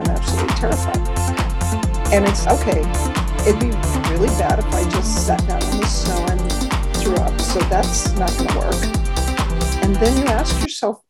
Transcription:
Already playing: string section C4 F4 A4
0.05 synth arpeggio sound F3, kick, closed hi-hat
0.16 closed hi-hat
0.28 analog synth bass F2, synth arpeggio sound E3, open hi-hat
0.39 synth arpeggio sound C4, clap, closed hi-hat
0.50 kick, clap, closed hi-hat
0.61 synth arpeggio sound E3, closed hi-hat
0.72 analog synth bass F2, synth arpeggio sound F3, open hi-hat
0.83 closed hi-hat
0.94 synth arpeggio sound F4, kick, closed hi-hat
1.05 synth arpeggio sound F3, closed hi-hat
1.16 analog synth bass F2, open hi-hat
1.27 synth arpeggio sound C4, closed hi-hat
1.39 synth arpeggio sound F3, kick, clap, closed hi-hat
1.50 closed hi-hat
1.61 analog synth bass F2, synth arpeggio sound F3, open hi-hat
1.72 synth arpeggio sound A3, closed hi-hat
1.83 string section D3 D4 E4, synth arpeggio sound F3, kick, closed hi-hat
1.94 closed hi-hat
2.05 analog synth bass D2, synth arpeggio sound E3, open hi-hat
2.16 synth arpeggio sound C4, closed hi-hat
2.27 kick, clap, closed hi-hat
2.39 synth arpeggio sound E3, closed hi-hat
2.50 analog synth bass D2, synth arpeggio sound F3, open hi-hat
2.61 closed hi-hat
2.72 synth arpeggio sound F4, kick, closed hi-hat
2.83 synth arpeggio sound F3, closed hi-hat
2.94 analog synth bass D2, open hi-hat
3.05 synth arpeggio sound C4, closed hi-hat
3.16 synth arpeggio sound F3, kick, clap, closed hi-hat
3.28 closed hi-hat
3.39 analog synth bass D2, synth arpeggio sound F3, open hi-hat
3.50 synth arpeggio sound A3, closed hi-hat
3.61 synth arpeggio sound F3, kick, closed hi-hat
3.72 closed hi-hat
3.83 analog synth bass D2, synth arpeggio sound E3, open hi-hat
3.94 synth arpeggio sound C4, clap, closed hi-hat
4.05 kick, clap, closed hi-hat
4.16 synth arpeggio sound E3, closed hi-hat
4.28 analog synth bass D2, synth arpeggio sound F3, open hi-hat
4.39 closed hi-hat
4.50 synth arpeggio sound F4, kick, closed hi-hat
4.61 synth arpeggio sound F3, closed hi-hat
4.72 analog synth bass D2, open hi-hat
4.83 synth arpeggio sound F3, closed hi-hat
4.94 synth arpeggio sound A3, kick, clap, closed hi-hat
5.05 synth arpeggio sound A3, closed hi-hat
5.16 analog synth bass D2, synth arpeggio sound F3, open hi-hat
5.28 synth arpeggio sound F3, closed hi-hat
5.39 synth arpeggio sound F3, string section A#3 G4, kick, closed hi-hat, tambourine
5.50 closed hi-hat
5.61 analog synth bass G1, synth arpeggio sound E3, open hi-hat, tambourine
5.72 synth arpeggio sound C4, closed hi-hat, tambourine
5.83 kick, clap, closed hi-hat, tambourine
5.94 synth arpeggio sound E3, closed hi-hat
6.05 analog synth bass G1, synth arpeggio sound F3, open hi-hat, tambourine
6.16 closed hi-hat, tambourine
6.28 synth arpeggio sound F4, kick, closed hi-hat, tambourine
6.39 synth arpeggio sound F3, closed hi-hat
6.50 analog synth bass G1, open hi-hat, tambourine
6.61 synth arpeggio sound C4, closed hi-hat, tambourine
6.72 synth arpeggio sound F3, kick, clap, closed hi-hat, tambourine
6.83 closed hi-hat
6.94 analog synth bass G1, synth arpeggio sound F3, open hi-hat, tambourine
7.05 synth arpeggio sound A3, closed hi-hat, tambourine
7.16 synth arpeggio sound F3, kick, closed hi-hat, tambourine
7.28 closed hi-hat
7.39 analog synth bass G1, synth arpeggio sound E3, open hi-hat, tambourine
7.50 synth arpeggio sound C4, clap, closed hi-hat, tambourine
7.61 kick, clap, closed hi-hat, tambourine
7.72 synth arpeggio sound E3, closed hi-hat
7.83 analog synth bass G1, synth arpeggio sound F3, open hi-hat, tambourine
7.94 closed hi-hat, tambourine
8.05 synth arpeggio sound F4, kick, closed hi-hat, tambourine
8.16 synth arpeggio sound F3, closed hi-hat
8.28 analog synth bass G1, open hi-hat, tambourine
8.39 synth arpeggio sound C4, closed hi-hat, tambourine
8.50 synth arpeggio sound F3, kick, clap, closed hi-hat, tambourine
8.61 closed hi-hat
8.72 analog synth bass G1, synth arpeggio sound F3, open hi-hat, tambourine
8.83 synth arpeggio sound A3, closed hi-hat, tambourine
8.94 synth arpeggio sound E3, string section C4 E4, kick, closed hi-hat, tambourine
9.05 closed hi-hat
9.16 analog synth bass C2, synth arpeggio sound E3, open hi-hat, tambourine
9.28 synth arpeggio sound C4, closed hi-hat, tambourine
9.39 kick, clap, closed hi-hat, tambourine
9.50 synth arpeggio sound E3, closed hi-hat
9.61 analog synth bass C2, synth arpeggio sound E3, open hi-hat, tambourine
9.72 closed hi-hat, tambourine
9.83 synth arpeggio sound E4, kick, closed hi-hat, tambourine
9.94 synth arpeggio sound E3, closed hi-hat
10.05 analog synth bass C2, open hi-hat, tambourine
10.17 synth arpeggio sound C4, closed hi-hat, tambourine
10.28 synth arpeggio sound E3, kick, clap, closed hi-hat, tambourine
10.39 closed hi-hat
10.50 analog synth bass C2, synth arpeggio sound E3, open hi-hat, tambourine
10.61 synth arpeggio sound A3, closed hi-hat, tambourine

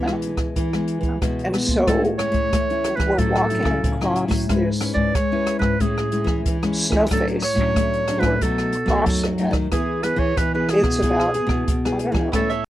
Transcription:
Already playing: nylon-string guitar B2 E3
0.08 nylon-string guitar G#3 B3 E4, cross-stick
0.22 closed hi-hat
0.37 kick, cross-stick, closed hi-hat
0.56 nylon-string guitar E3, kick, closed hi-hat
0.73 nylon-string guitar G#3 B3 E4, cross-stick, closed hi-hat
0.88 closed hi-hat
1.01 nylon-string guitar E3, kick, closed hi-hat
1.21 nylon-string guitar B2 G#3 B3 E4, kick, cross-stick, closed hi-hat
1.39 closed hi-hat
1.53 nylon-string guitar G#3 B3 E4, cross-stick, closed hi-hat
1.66 nylon-string guitar A#2, kick
1.87 nylon-string guitar A2 G#3 C#4 E4, clarinet A4, kick, cross-stick, closed hi-hat
2.05 closed hi-hat
2.18 nylon-string guitar G#3 C#4 E4, clarinet C#5, cross-stick, closed hi-hat
2.32 nylon-string guitar A2, kick, closed hi-hat
2.53 nylon-string guitar E3 A3, kick, cross-stick, closed hi-hat
2.70 nylon-string guitar C#4 E4, closed hi-hat
2.84 cross-stick, closed hi-hat
2.96 nylon-string guitar E3, clarinet B4, kick, cross-stick, closed hi-hat
3.18 nylon-string guitar A2 F#3 C#4 E4, clarinet A4, kick, closed hi-hat
3.36 cross-stick, closed hi-hat
3.50 nylon-string guitar F#3 C#4 E4, closed hi-hat
3.63 nylon-string guitar C#3, kick, cross-stick
3.84 nylon-string guitar A2 C#3, kick, closed hi-hat
4.01 nylon-string guitar F#3 C#4 E4, cross-stick, closed hi-hat
4.16 closed hi-hat
4.28 nylon-string guitar A2, kick, cross-stick, closed hi-hat
4.49 nylon-string guitar G#2 G#3 C#4 E4 B4, kick, cross-stick, closed hi-hat
4.80 nylon-string guitar C#4 E4 B4, cross-stick, closed hi-hat
4.94 nylon-string guitar G#2, clarinet D5, kick
5.15 nylon-string guitar G#3, clarinet C#5, kick, cross-stick, closed hi-hat
5.32 nylon-string guitar C#4 E4 B4
5.47 cross-stick, closed hi-hat
5.59 nylon-string guitar G#2, clarinet B4, kick, cross-stick
5.80 nylon-string guitar A2 G#3 C#4 E4, clarinet G#4, kick, closed hi-hat
5.98 cross-stick
6.12 nylon-string guitar G#3 C#4 E4, closed hi-hat
6.24 nylon-string guitar E3, kick, cross-stick
6.45 nylon-string guitar E3, kick, closed hi-hat
6.62 nylon-string guitar G#3 C#4 E4, cross-stick, closed hi-hat
6.77 closed hi-hat
6.90 nylon-string guitar E3, kick, cross-stick
7.11 nylon-string guitar A2 F#3 C#4 D4, clarinet A4, kick, cross-stick, closed hi-hat
7.28 closed hi-hat
7.42 clarinet C#5, cross-stick, closed hi-hat
7.55 nylon-string guitar A2 F#3 C#4, kick, closed hi-hat
7.59 nylon-string guitar D4
7.76 nylon-string guitar A2 A3, kick, cross-stick, closed hi-hat
7.93 closed hi-hat
8.08 nylon-string guitar F#3 C#4 D4, cross-stick, closed hi-hat
8.20 nylon-string guitar A2, clarinet B4, kick, cross-stick, closed hi-hat
8.41 nylon-string guitar B2 F#3 A3 D#4, clarinet A4, kick, closed hi-hat
8.58 cross-stick, closed hi-hat
8.73 closed hi-hat
8.86 nylon-string guitar F#3 A3 D#4, kick, cross-stick
9.06 nylon-string guitar F#2 F#3, kick, closed hi-hat
9.24 cross-stick, closed hi-hat
9.38 nylon-string guitar F#3 A3 D#4, closed hi-hat
9.51 nylon-string guitar D#3, kick, cross-stick, closed hi-hat
9.72 nylon-string guitar E3 B3 E4 G#4, clarinet G#4, kick, cross-stick, closed hi-hat
10.03 nylon-string guitar B3 E4 G#4, clarinet B4, cross-stick, closed hi-hat
10.16 nylon-string guitar E3, clarinet C#5, kick
10.37 nylon-string guitar B2 E3, clarinet B4, kick, cross-stick, closed hi-hat
10.54 nylon-string guitar B3 E4 G#4, clarinet B4
10.69 clarinet G#4, cross-stick, closed hi-hat
10.81 nylon-string guitar B2, kick, cross-stick
11.02 nylon-string guitar E3 B3 E4 G#4, kick, closed hi-hat
11.20 cross-stick
11.34 nylon-string guitar B3 E4 G#4, closed hi-hat
11.47 nylon-string guitar B2, kick, cross-stick
11.68 nylon-string guitar B2, kick, closed hi-hat
11.85 nylon-string guitar B3 E4 G#4, cross-stick, closed hi-hat
11.99 closed hi-hat
12.12 nylon-string guitar E3, kick, cross-stick
12.32 nylon-string guitar A2 E3 A3 C#4, cavaquinho E4 A4 C#5 E5, clarinet A4, kick, cross-stick, closed hi-hat
12.50 cavaquinho A4 C#5 E5, closed hi-hat

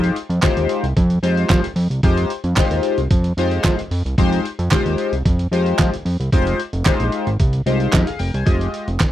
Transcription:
Already playing: analog synth bass F2, analog polysynth G#3 D#4 F4 G4 C5
0.04 closed hi-hat
0.16 closed hi-hat
0.29 analog synth bass F2, closed hi-hat
0.42 analog polysynth G#3 D#4 F4 G4 C5, kick, snare, clap, closed hi-hat
0.57 analog synth bass D#2, closed hi-hat
0.69 closed hi-hat
0.83 analog synth bass C2, closed hi-hat
0.97 analog synth bass F2, kick, closed hi-hat
1.10 closed hi-hat
1.23 analog synth bass F2, analog polysynth G#3 D#4 F4 G4 C5, closed hi-hat
1.37 closed hi-hat
1.49 analog synth bass F3, kick, snare, clap, closed hi-hat
1.64 closed hi-hat
1.76 analog synth bass F2, open hi-hat
1.90 analog synth bass C2, closed hi-hat
2.03 analog synth bass F2, analog polysynth G#3 D#4 F4 G4 C5, kick, closed hi-hat
2.17 closed hi-hat
2.30 closed hi-hat
2.44 analog synth bass F2, closed hi-hat
2.56 analog polysynth G3 D#4 F4 G4 C5, kick, snare, clap, closed hi-hat
2.64 analog polysynth G#3
2.71 analog synth bass D#2, closed hi-hat
2.83 closed hi-hat
2.98 analog synth bass C2, closed hi-hat
3.11 analog synth bass F2, kick, closed hi-hat
3.24 closed hi-hat
3.37 analog synth bass F2, analog polysynth G#3 D#4 F4 G4 C5, closed hi-hat
3.51 closed hi-hat
3.64 analog synth bass F3, kick, snare, clap, closed hi-hat
3.79 closed hi-hat
3.91 analog synth bass F2, open hi-hat
4.05 analog synth bass C2, closed hi-hat
4.18 analog synth bass F2, analog polysynth G#3 D#4 F4 G4 C5, kick, closed hi-hat
4.33 closed hi-hat
4.45 closed hi-hat
4.59 analog synth bass F2, closed hi-hat
4.71 analog polysynth G#3 D#4 F4 G4 C5, kick, snare, clap, closed hi-hat
4.86 analog synth bass D#2, closed hi-hat
4.98 closed hi-hat
5.12 analog synth bass C2, closed hi-hat
5.25 analog synth bass F2, kick, closed hi-hat
5.39 closed hi-hat
5.51 analog synth bass F2, analog polysynth G#3 D#4 F4 G4 C5, closed hi-hat
5.66 closed hi-hat
5.78 analog synth bass F3, kick, snare, clap, closed hi-hat
5.94 closed hi-hat
6.05 analog synth bass F2, open hi-hat
6.20 analog synth bass C2, closed hi-hat
6.32 analog synth bass F1, analog polysynth G#3 D#4 F4 G4 C5, kick, closed hi-hat
6.47 closed hi-hat
6.60 closed hi-hat
6.73 analog synth bass F1, closed hi-hat
6.85 analog polysynth G#3 D#4 F4 G4 C5, kick, snare, clap, closed hi-hat
7.00 analog synth bass A#1, closed hi-hat
7.12 closed hi-hat
7.27 analog synth bass G#1, closed hi-hat
7.40 analog synth bass C2, kick, closed hi-hat
7.53 closed hi-hat
7.66 analog synth bass C2, analog polysynth G#3 D#4 F4 G4 C5, closed hi-hat
7.80 closed hi-hat
7.92 analog synth bass F2, analog polysynth G4 D#5, kick, snare, clap, closed hi-hat
8.07 analog polysynth G#4 F5, closed hi-hat
8.19 analog synth bass F1, analog polysynth A#4 G5, open hi-hat
8.34 analog synth bass C2, analog polysynth C5 G#5, closed hi-hat
8.45 analog synth bass F1, analog polysynth G#3 F4 G4 D#5, kick, closed hi-hat
8.61 closed hi-hat
8.74 closed hi-hat
8.88 analog synth bass F1, closed hi-hat
9.00 kick, snare, clap, closed hi-hat

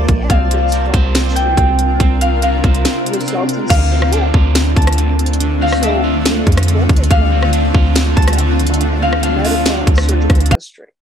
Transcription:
Already playing: ambient pad A#3 F4 C5 D5 A5, clean electric guitar A#3 A4 A#4, harp E5
0.08 808-style bass A#1, kick, closed hi-hat
0.30 808-style bass C2, ambient pad C3 C4 D4 F4 A#4, clean electric guitar C4, harp F5, kick, closed hi-hat
0.51 clean electric guitar F4, closed hi-hat
0.72 clean electric guitar A#4, closed hi-hat
0.94 808-style bass C2, clean electric guitar C5, kick, closed hi-hat
1.15 clean electric guitar C4, snare, closed hi-hat
1.36 harp G5, closed hi-hat
1.57 808-style bass C2, clean electric guitar C4, kick, closed hi-hat
1.79 closed hi-hat
2.00 808-style bass C2, clean electric guitar C4, kick, closed hi-hat
2.21 clean electric guitar F4, harp F5, closed hi-hat
2.42 clean electric guitar A#4, harp F5, closed hi-hat
2.64 808-style bass C2, clean electric guitar C5, kick, closed hi-hat
2.74 closed hi-hat
2.85 clean electric guitar C4, snare, closed hi-hat
3.06 closed hi-hat
3.13 closed hi-hat
3.21 closed hi-hat
3.28 clean electric guitar C4, closed hi-hat
3.49 closed hi-hat
3.69 808-style bass D2, clean electric guitar D3, ambient pad D3 A3 C4 D4 F4, harp F5, kick, closed hi-hat, crash
3.92 clean electric guitar C4
4.02 cross-stick
4.12 clean electric guitar D4, closed hi-hat
4.34 808-style bass D2, clean electric guitar F4, kick
4.55 clean electric guitar D3, snare, closed hi-hat
4.76 808-style bass D2, harp A5, kick, closed hi-hat
4.82 closed hi-hat
4.87 cross-stick, closed hi-hat
4.92 closed hi-hat
4.98 clean electric guitar D3, closed hi-hat
5.19 closed hi-hat
5.26 closed hi-hat
5.33 closed hi-hat
5.40 clean electric guitar D3, closed hi-hat
5.61 clean electric guitar C4, harp F5
5.72 cross-stick
5.83 clean electric guitar D4, harp E5, closed hi-hat
6.04 clean electric guitar F4
6.25 clean electric guitar D3, snare, closed hi-hat
6.47 808-style bass F2, kick, closed hi-hat
6.52 closed hi-hat
6.57 cross-stick, closed hi-hat
6.63 closed hi-hat
6.68 clean electric guitar D3, closed hi-hat
6.89 808-style bass D2, kick, closed hi-hat
6.96 closed hi-hat
7.04 closed hi-hat
7.11 808-style bass D2, clean electric guitar D3, ambient pad D4, harp F5, kick, closed hi-hat
7.32 clean electric guitar C4
7.43 cross-stick
7.53 clean electric guitar D4, closed hi-hat
7.74 808-style bass D2, clean electric guitar F4, kick
7.95 clean electric guitar D3, snare, closed hi-hat
8.16 808-style bass D2, harp A5, kick, closed hi-hat
8.22 closed hi-hat
8.28 cross-stick, closed hi-hat
8.33 closed hi-hat
8.38 clean electric guitar D3, closed hi-hat
8.59 closed hi-hat
8.67 closed hi-hat
8.74 closed hi-hat
8.81 clean electric guitar D3, closed hi-hat
9.02 clean electric guitar C4, harp F5
9.13 cross-stick
9.23 clean electric guitar D4, harp F5, closed hi-hat
9.45 clean electric guitar F4, open hi-hat
9.66 clean electric guitar D3, snare, closed hi-hat
9.87 808-style bass D2, kick, closed hi-hat
9.98 cross-stick
10.08 clean electric guitar D3, closed hi-hat
10.30 808-style bass D2, kick, cross-stick, closed hi-hat
10.35 closed hi-hat
10.40 closed hi-hat
10.46 closed hi-hat
10.51 808-style bass A#1, clean electric guitar A#3, ambient pad A#3 C5 D5 A5, harp F5, kick, closed hi-hat

